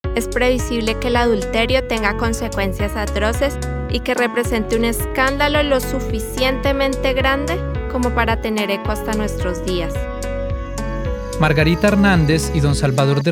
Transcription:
<<
  \new Staff \with { instrumentName = "Soft synth lead" } { \time 4/4 \key fis \dorian \tempo 4 = 109 fis'8 gis'4 a'8 b'4. a'8~ | a'4. r2 r8 | fis'8 gis'4 a'2 b'8~ | b'2 a'4 gis'8. r16 |
gis'8 b'4 cis''2~ cis''8 | b'4 a'8 gis'2 r8 | }
  \new Staff \with { instrumentName = "Ambient pad" } { \time 4/4 \key fis \dorian << { cis''1~ | cis''1~ | cis''1~ | cis''1~ |
cis''1~ | cis''1 | } \\ { <a e' fis'>1~ | <a e' fis'>1~ | <a e' fis'>1~ | <a e' fis'>1 |
<gis cis'>1~ | <gis cis'>1 | } >> }
  \new Staff \with { instrumentName = "Grand piano" } { \time 4/4 \key fis \dorian cis'4 dis'8 cis'8 b8 b4 a8 | cis'4 dis'8 cis'8 b8 b4 a8 | cis'4 dis'8 cis'8 b8 b4 a8 | cis'4 dis'8 cis'8 b8 b4 a8 |
cis'4 dis'8 cis'8 b8 b4 a8 | cis'4 dis'8 cis'8 b8 b4 a8 | }
  \new Staff \with { instrumentName = "Detuned saw bass" } { \clef bass \time 4/4 \key fis \dorian fis,,2 fis,,2~ | fis,,8 fis,,8 cis,2 r4 | fis,,2 fis,,2~ | fis,,8 fis,,8 cis,2 r4 |
fis,,2 fis,,2~ | fis,,8 fis,,8 cis,2 r4 | }
  \new DrumStaff \with { instrumentName = "Drums" } \drummode { \time 4/4 bd8 hh8 bd8 hh8 bd8 hh8 bd8 hh8 | bd8 hh8 bd8 hh8 bd8 hh8 bd8 hh8 | bd8 hh8 bd8 hh8 bd8 hh8 bd8 hh8 | bd8 hh8 bd8 hh8 bd8 hh8 bd8 hh8 |
bd8 hh8 bd8 hh8 bd8 hh8 bd8 hh8 | bd8 hh8 bd8 hh8 bd8 hh8 bd8 hh8 | }
>>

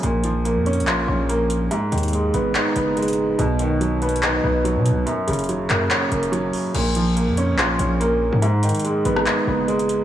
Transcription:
<<
  \new Staff \with { instrumentName = "Felt piano" } { \time 4/4 \key bes \phrygian \tempo 4 = 143 bes,8 f8 bes8 des'8 f'8 des'8 bes4 | aes,8 ees8 aes8 ces'8 ees'8 ces'8 aes4 | b,8 dis8 fis8 b8 dis'8 b8 fis4 | ges,8 des8 ges8 bes8 des'8 bes8 ges4 |
bes,8 f8 bes8 des'8 f'8 des'8 bes4 | aes,8 ees8 aes8 ces'8 ees'8 ces'8 aes4 | }
  \new Staff \with { instrumentName = "808-style bass" } { \clef bass \time 4/4 \key bes \phrygian bes,,4~ bes,,16 f,8~ f,32 bes,,8~ bes,,32 bes,,4. | r8 ees,4 aes,,8 r8 ges,,4. | b,,2~ b,,8 b,,8. b,16. b,,16. | r8 ges,,4 ges,8 r8 ges,,4 r8 |
bes,,4~ bes,,16 f,8~ f,32 bes,,8~ bes,,32 bes,,4~ bes,,16 aes,16~ | aes,8. r8. aes,,8 r8 ges,,4. | }
  \new DrumStaff \with { instrumentName = "Drums" } \drummode { \time 4/4 hh8 hh8 \tuplet 3/2 { hh16 r16 r16 hh16 hh16 hh16 } <hc hh>4 hh8 hh8 | hh8 hh32 hh32 hh32 hh32 hh8 hh8 <hc hh>8 hh8 hh32 hh32 hh32 hh8 r32 | hh8 hh8 \tuplet 3/2 { hh16 r16 r16 hh16 hh16 hh16 } <hc hh>4 hh8 hh8 | hh8 hh32 hh32 hh32 hh32 hh8 <hc hh>8 <hc hh>8 hh16 hh16 hh8 hho8 |
<cymc hh>8 hh8 hh8 hh8 <hc hh>8 hh8 hh4 | hh8 <hh hho>32 hh32 hh32 hh32 hh8 hh16 ss16 <hc hh>4 hh16 hh16 hh8 | }
>>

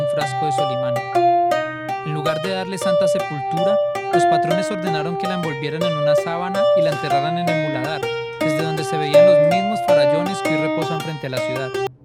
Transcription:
\new Staff \with { instrumentName = "Cuban tres" } { \time 4/4 \key ees \major \tempo 4 = 161 d''8 g'4 d''4 g'8 f'4 | ees'4 g'4 ees''8 bes'4 d''8~ | d''8 g'4 d''4 g'8 f'4 | ees'4 g'4 ees''8 bes'4 d''8~ |
d''8 g'4 d''4 g'8 f'4 | ees'4 g'8 bes'4 ees'8 g'8 g'8~ | g'8 d'4 f'4 d'4 g'8 | ees'4 g'8 bes'4 ees'8 g'8 g'8 | }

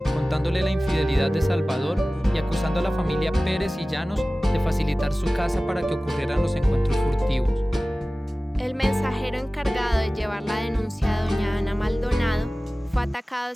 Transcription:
<<
  \new Staff \with { instrumentName = "Nylon-string guitar" } { \time 4/4 \key g \minor \tempo 4 = 110 c''4 d''4 bes'8 bes'4 d''8~ | d''4 c''8 bes'4 ees''4 c''8~ | c''4 d''4 a'8 d''4 c''8 | bes'8 a'8 c''8 bes'8 bes'4. r8 |
r4. fis'8 g'4. r8 | r4. bes'8 b'4. r8 | }
  \new Staff \with { instrumentName = "Alto flute" } { \time 4/4 \key g \minor g'1 | ges'2.~ ges'8 r8 | f'1~ | f'2.~ f'8 r8 |
r1 | r1 | }
  \new Staff \with { instrumentName = "Nylon-string guitar" } { \time 4/4 \key g \minor << { <ees bes d'>4 r8 <ees bes d'>4. <ees bes d'>4 | <ges bes c'>8 <ges bes c'>4. <ges bes c'>2 | <bes f' a'>4 r8 <bes f' a'>4. <bes f' a'>4~ | <bes f' a'>8 <bes f' a'>4. <bes f'>2 |
<bes f' a'>4 r8 <bes f' a'>4. <bes f' a'>8 r8 | <aes ees' g'>8 <aes ees' g'>4. <d' gis' cis''>4. r8 | } \\ { c2 g,2 | aes,2 ees2 | g2 d2 | g2 d2 |
g2 d2 | f2 e2 | } >> }
  \new Staff \with { instrumentName = "Upright bass" } { \clef bass \time 4/4 \key g \minor c,2 g,8 g,4 c,8 | aes,,2 ees,8 ees,4 ges,,8 | g,,2 d,8 d,4 g,,8 | g,,2 d,8 d,4 g,,8 |
g,,2 d,8 d,4 g,,8 | f,,2 e,,8 b,,4 cis,8 | }
  \new DrumStaff \with { instrumentName = "Drums" } \drummode { \time 4/4 <hh bd ss>8 hh8 hh8 <hh bd ss>8 <hh bd>8 hh8 <hh ss>8 <hh bd>8 | <hh bd>8 <hh ss>8 hh8 <hh bd>8 <hh bd ss>8 hh8 hh8 <hh bd>8 | <hh bd ss>8 hh8 hh8 <hh bd ss>8 <hh bd>8 hh8 <hh ss>8 <hh bd>8 | <hh bd>8 <hh ss>8 hh8 <hh bd>8 <hh bd ss>8 hh8 hh8 <hh bd>8 |
<hh bd ss>8 hh8 hh8 <hh bd ss>8 <hh bd>8 hh8 <hh ss>8 <hh bd>8 | <hh bd>8 <hh ss>8 hh8 <hh bd>8 <hh bd ss>8 hh8 hh8 <hh bd>8 | }
>>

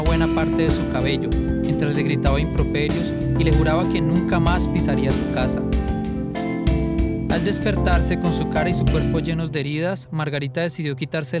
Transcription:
<<
  \new Staff \with { instrumentName = "Vibraphone" } { \time 7/8 \key d \minor \tempo 4 = 95 e'2.~ e'8~ | e'2.~ e'8 | d'2.~ d'8~ | d'2. r8 |
f'8 r2. | }
  \new Staff \with { instrumentName = "Clean electric guitar" } { \time 7/8 \key d \minor e'4 d'4 c'4 f8 | e'4 d'4 c'4 f8 | e'4 d'4 c'4 f'8 | e'4 d'4 c'4 f'8 |
d'8 r2. | }
  \new Staff \with { instrumentName = "Tine electric piano" } { \time 7/8 \key d \minor <f a c' e'>8. <f a c' e'>8. <f a c' g'>4. <f a c' g'>8~ | <f a c' g'>4. r16 <f a c' e'>8. <f a c' e'>4 | <f a c' d'>8. <f a c' g'>8. <f a c' g'>4. <f a c' e'>8~ | <f a c' e'>4. r16 <f a c' f'>8. <f a c' g'>4 |
<f a c' e''>8 r2. | }
  \new Staff \with { instrumentName = "Upright bass" } { \clef bass \time 7/8 \key d \minor d,16 r16 d,8 d,16 r16 d,8 r16 d,8 r8. | d16 r16 f,16 r16 d,16 r16 c,8 r4 d,16 c,16 | d,16 r16 d,8 d,16 r16 d,8 r16 d,8 r8. | d16 r16 f,16 r16 d,16 r16 c,8 r4 d,16 c,16 |
d,8 r2. | }
  \new DrumStaff \with { instrumentName = "Drums" } \drummode { \time 7/8 <cymc bd>8 hh8 <hh sn>8 hh8 <hh bd>8 <hh sn>8 hh8 | <hh bd>8 <hh bd>8 <hh sn>8 hh8 <hh bd sn>8 hh8 hh8 | <hh bd>8 hh8 <hh sn>8 hh8 <hh bd>8 hh8 <hh sn>8 | <hh bd>8 <hh bd>8 <hh sn>8 hh8 <hh bd>8 <hh sn>8 hh8 |
<cymc bd>4 r4 r4. | }
>>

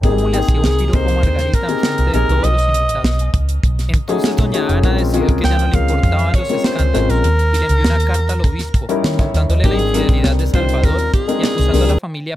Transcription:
<<
  \new Staff \with { instrumentName = "Alto saxophone" } { \time 4/4 \key aes \lydian \tempo 4 = 100 aes'4. c''4 bes'4 bes'8 | dis''4. r2 r8 | r4 g''8 f''4 des''8 c''8. bes'16~ | bes'2~ bes'8. r4 r16 |
aes'4 r8 c''8 bes'8 aes'4. | }
  \new Staff \with { instrumentName = "Grand piano" } { \time 4/4 \key aes \lydian << { bes'16 r2. r8. | r1 | r1 | r2. des''16 <des'' fes''>8 ees''16~ |
ees''16 r2. r8. | } \\ { <bes c' ees' g' aes'>8 <bes c' ees' aes' g''>8. r16 <bes c' ees' g' bes'>4 r16 <bes c' ees' g' aes'>8. <bes c' ees' g' aes'>8 | r2 r8. <a cis' dis' fis' gis'>8. <a cis' dis' fis' gis'>8 | <aes c' des' f' bes'>8 <aes c' des' f' aes' bes'>8. r16 <aes c' des' f' bes'>4 r16 <aes c' des' f' bes'>8. <aes c' des' f' bes'>8 | r2 r8. <g des' ees' fes' bes'>8. r8 |
<g c' d' ees' bes'>8 <g c' d' ees' bes'>8. r16 <g c' d' ees' f'>4 r16 <aes c' d' ees' bes'>8. <g c' d' ees' bes'>8 | } >> }
  \new Staff \with { instrumentName = "Fingered electric bass" } { \clef bass \time 4/4 \key aes \lydian aes,,8. bes,,16 c,8 c,8 ees,8 r8. c,16 bes,,16 c,16 | b,,8. a,,16 b,,8 cis,8 b,,8 r8. b,16 r16 f,,16 | bes,,8. c,16 des,8 des,8 f,8 r8. des,16 aes,,16 bes,,16 | ees,8. des,16 ees,8 fes,8 ees,8 r8 ees16 r16 ees,16 ees,16 |
aes,,8. bes,,16 c,8 c,8 ees,8 r8. c,16 c,16 d,16 | }
  \new DrumStaff \with { instrumentName = "Drums" } \drummode { \time 4/4 <hh bd>16 hh16 hh16 <hh bd>16 sn16 hh16 <hh bd>16 hh16 <hh bd>16 <hh sn>16 <hh bd>16 hh16 sn16 hh16 hh16 hh16 | hh16 hh16 hh16 hh16 sn16 hh16 <hh bd>16 hh16 <hh bd>16 <hh sn>16 <hh bd>16 hh16 sn16 <hh bd sn>16 hh16 hh16 | <hh bd>16 hh16 hh16 <hh bd>16 sn16 hh16 <hh bd>16 hh16 <hh bd>16 hh16 <hh bd>16 hh16 sn16 hh16 <hh sn>16 hh16 | hh16 hh16 <hh sn>16 hh16 sn16 hh16 hh16 hh16 <hh bd>16 <hh sn>16 <hh bd>16 hh16 sn16 <hh bd sn>16 <hh sn>16 hh16 |
<hh bd>16 hh16 <hh sn>16 <hh bd>16 sn16 hh16 <hh bd>16 hh16 <hh bd>16 hh16 <hh bd>16 hh16 sn16 hh16 <hho sn>16 hh16 | }
>>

